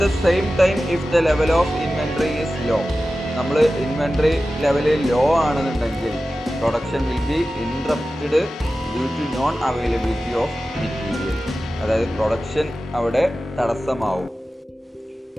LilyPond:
<<
  \new Staff \with { instrumentName = "Lead electric guitar" } { \time 4/4 \key fis \mixolydian \tempo 4 = 84 r4. a''16 fis''16 a''16 fis''16 e''16 cis''16 e''8 e''8~ | e''2~ e''8 r4 fis''8~ | fis''8 e''16 fis''16 e''16 cis''16 ais'2 r8 | <gis'' b''>8 <gis'' b''>8 <gis'' b''>8 <cis'' fis''>8 <cis'' fis''>8 <cis'' fis''>8 <gis' e''>8 ais'8 |
r1 | }
  \new Staff \with { instrumentName = "Overdriven electric guitar" } { \time 4/4 \key fis \mixolydian <fis ais cis' fis'>8 <fis ais cis' fis'>8 <fis ais cis' fis'>16 <ais cis' fis'>8 <ais cis' fis'>8 <ais cis' fis'>8 <ais cis' fis'>16 <fis ais cis' fis'>16 <ais cis' fis'>16 <fis ais cis' fis'>16 <ais cis' fis'>16 | <e, b, e gis b gis'>8 <e gis b gis'>8 <e, b, e gis b gis'>16 <e gis b gis'>8 <e gis b gis'>8 <e gis b gis'>8 <e gis b gis'>16 <e, b, e gis b gis'>16 <e gis b gis'>16 <e gis b gis'>16 <e gis b gis'>16 | <fis, cis fis ais cis' fis'>8 <fis ais cis' fis'>8 <fis, cis fis ais cis' fis'>16 <fis ais cis' fis'>8 <fis ais cis' fis'>8 <fis ais cis' fis'>8 <fis ais cis' fis'>16 <fis, cis fis ais cis' fis'>16 <fis ais cis' fis'>16 <fis ais cis' fis'>16 <fis ais cis' fis'>16 | <e, b, e gis b gis'>8 <e gis b gis'>8 <e, b, e gis b gis'>16 <e gis b gis'>8 <e gis b gis'>8 <e gis b gis'>8 <e gis b gis'>16 <e, b, e gis b gis'>16 <e gis b gis'>16 <e gis b gis'>16 <e gis b gis'>16 |
<fis, cis fis ais cis' fis'>1 | }
  \new Staff \with { instrumentName = "Overdriven electric guitar" } { \time 4/4 \key fis \mixolydian <fis, cis fis ais cis' fis'>2 <fis, cis fis ais cis' fis'>2 | <e gis b e' gis'>2 <e gis b e' gis'>2 | r1 | r1 |
r1 | }
  \new Staff \with { instrumentName = "Fingered electric bass" } { \clef bass \time 4/4 \key fis \mixolydian fis,,8 fis,,8 fis,,8 b,,8 fis,,8 fis,,8 fis,,4 | e,,8 e,8 gis,,8 e,,8 e,,8 e,,8 eis,,4 | fis,,8 fis,,8 fis,,8 b,,8 fis,,8 fis,,8 dis,4 | e,,8 e,8 gis,,8 e,,8 e,,8 e,,8 eis,,4 |
fis,,1 | }
  \new DrumStaff \with { instrumentName = "Drums" } \drummode { \time 4/4 <hho bd>4 <hho sn>8. bd16 <hho bd>4 <hho sn>4 | <hho bd>4 <hho sn>8. bd16 <hho bd>4 <hho sn>4 | <hho bd>4 <hho sn>8. bd16 <hho bd>4 <hho sn>4 | <hho bd>4 <hho sn>8. bd16 <hho bd>4 tommh8 sn16 bd16 |
<cymc sn tomfh>4 r4 r4 r4 | }
>>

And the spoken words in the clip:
the same time if the level of inventory is low നമ്മൾ ഇൻവെൻട്രി ലെവലിൽ ലോ ആണെന്നുണ്ടെങ്കിൽ production will be interrupted due to non availability of material അതായത് പ്രൊഡക്ഷൻ അവിടെ തടസ്സമാവും.